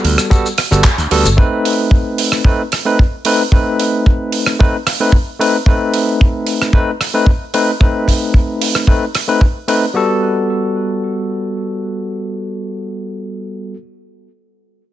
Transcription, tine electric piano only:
0.00 0.27 G3 medium
0.00 0.28 B3 medium
0.00 0.28 F#4 medium
0.00 0.28 A4 medium
0.30 0.47 G3 medium
0.30 0.47 B3 medium
0.30 0.47 F#4 medium
0.30 0.47 A4 medium
0.71 0.87 G3 medium
0.71 0.87 B3 medium
0.71 0.87 F#4 medium
0.71 0.87 A4 medium
1.11 1.27 G3 medium
1.11 1.27 B3 medium
1.11 1.27 F#4 medium
1.11 1.28 A4 loud
1.37 2.41 A3 medium
1.37 2.42 C4 medium
1.37 2.42 D#4 medium
1.37 2.42 B4 medium
2.45 2.61 A3 medium
2.45 2.61 C4 medium
2.45 2.61 D#4 medium
2.45 2.61 B4 medium
2.85 3.01 A3 medium
2.85 3.01 C4 medium
2.85 3.01 D#4 medium
2.85 3.02 B4 medium
3.25 3.41 A3 medium
3.25 3.42 C4 medium
3.25 3.42 D#4 medium
3.25 3.42 B4 medium
3.52 4.56 A3 medium
3.52 4.56 C4 medium
3.52 4.57 D#4 medium
3.52 4.57 B4 medium
4.59 4.75 A3 medium
4.59 4.75 C4 medium
4.59 4.76 D#4 medium
4.59 4.76 B4 medium
5.00 5.15 A3 medium
5.00 5.16 C4 medium
5.00 5.16 D#4 medium
5.00 5.16 B4 medium
5.39 5.56 A3 medium
5.39 5.56 C4 medium
5.39 5.56 D#4 medium
5.39 5.56 B4 medium
5.66 6.70 A3 medium
5.66 6.71 C4 medium
5.66 6.71 D#4 medium
5.66 6.71 B4 medium
6.73 6.90 A3 medium
6.73 6.90 C4 medium
6.73 6.90 D#4 medium
6.73 6.90 B4 medium
7.14 7.29 A3 medium
7.14 7.30 C4 medium
7.14 7.30 D#4 medium
7.14 7.30 B4 medium
7.54 7.70 A3 medium
7.54 7.70 C4 medium
7.54 7.70 D#4 medium
7.54 7.70 B4 medium
7.80 8.84 A3 medium
7.80 8.85 C4 medium
7.80 8.85 D#4 medium
7.80 8.86 B4 medium
8.88 9.04 A3 medium
8.88 9.04 C4 medium
8.88 9.04 D#4 medium
8.88 9.04 B4 medium
9.28 9.44 A3 medium
9.28 9.44 C4 medium
9.28 9.44 D#4 medium
9.28 9.44 B4 medium
9.68 9.84 A3 medium
9.68 9.84 C4 medium
9.68 9.84 D#4 medium
9.68 9.85 B4 medium
9.94 13.73 G3 medium
9.94 13.74 B3 medium
9.94 13.75 F#4 medium
9.94 13.76 A4 medium

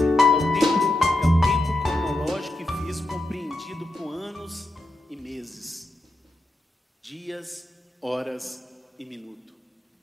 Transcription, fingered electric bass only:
0.00 0.28 B1 loud
0.40 muted fingered electric bass stroke soft
1.03 muted fingered electric bass stroke soft
1.23 1.40 E2 medium
1.44 1.78 D2 medium
2.07 2.23 D2 medium
2.69 3.02 E2 medium
3.11 3.28 E2 loud
3.52 muted fingered electric bass stroke medium
3.73 3.90 E3 medium
4.15 muted fingered electric bass stroke soft
4.36 4.69 E2 loud
4.77 4.94 D2 medium
5.19 5.52 B1 medium
5.81 5.98 A1 medium
6.02 6.36 C2 medium

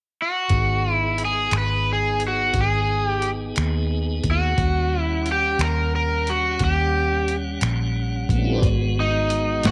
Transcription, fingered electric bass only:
0.50 1.48 G#1 medium
1.52 2.50 G#1 medium
2.53 3.52 G#1 medium
3.57 4.21 D#2 medium
4.24 4.55 D#2 medium
4.58 5.55 D#2 medium
5.59 6.57 D#2 medium
6.61 7.58 D#2 medium
7.62 8.26 A#1 medium
8.29 8.60 A#1 medium
8.62 9.60 G#1 medium
9.64 9.71 G#1 medium

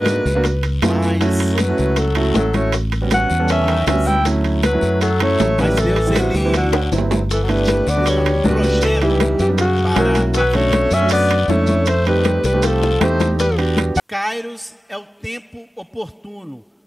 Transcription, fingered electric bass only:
0.00 0.20 G#2 medium
0.25 0.79 C#2 medium
0.82 1.72 F#2 medium
1.79 2.32 C#2 medium
2.36 3.25 A1 medium
3.31 3.84 E2 medium
3.87 4.76 D2 medium
4.82 5.36 F#2 medium
5.40 6.29 A1 medium
6.34 6.88 D2 medium
6.92 7.81 G1 medium
7.87 8.40 D2 medium
8.45 9.34 C#2 medium
9.39 9.93 F#2 loud
9.96 10.86 B1 medium
10.91 11.45 F#2 medium
11.48 12.38 F2 medium
12.44 12.97 C2 medium
13.01 13.90 E2 medium
13.96 14.00 E2 medium

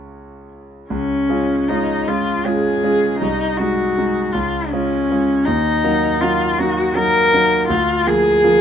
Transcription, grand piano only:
0.00 0.87 C#2 soft
0.00 0.87 G#3 soft
0.00 0.87 C#4 soft
0.00 0.87 F4 soft
0.00 0.45 C#5 medium
0.00 0.49 C#6 medium
0.90 1.29 C#2 soft
1.29 1.66 G#3 soft
1.29 1.65 C#4 soft
1.29 1.66 F4 soft
1.70 2.05 G#3 soft
1.70 2.05 C#4 soft
1.70 2.05 F4 soft
2.08 2.42 G#3 soft
2.08 2.43 C#4 soft
2.08 2.43 F4 soft
2.45 2.80 G#3 soft
2.45 2.80 C#4 soft
2.45 2.80 F4 soft
2.83 3.18 G#3 soft
2.83 3.18 C#4 soft
2.83 3.18 F4 soft
3.22 3.58 C2 medium
3.60 3.93 G#3 soft
3.60 3.93 D#4 soft
3.97 4.31 G#3 soft
3.97 4.31 D#4 soft
4.34 4.71 C#2 medium
4.73 5.06 G#3 soft
4.73 5.06 C#4 soft
4.73 5.06 F4 soft
5.11 5.44 G#3 soft
5.11 5.44 C#4 soft
5.11 5.44 F4 soft
5.48 5.83 D#2 soft
5.84 6.18 F#3 soft
5.84 6.18 A#3 soft
5.84 6.18 D#4 soft
6.21 6.55 F#3 soft
6.21 6.55 A#3 soft
6.21 6.56 D#4 soft
6.59 6.92 F#3 soft
6.59 6.93 A#3 soft
6.59 6.93 D#4 soft
6.95 7.29 F#3 soft
6.95 7.29 A#3 soft
6.95 7.29 D#4 soft
7.34 7.67 F#3 soft
7.34 7.67 A#3 soft
7.34 7.67 D#4 soft
7.70 8.06 D2 medium
8.07 8.40 F3 soft
8.07 8.40 A#3 soft
8.44 8.60 F3 soft
8.44 8.60 A#3 medium

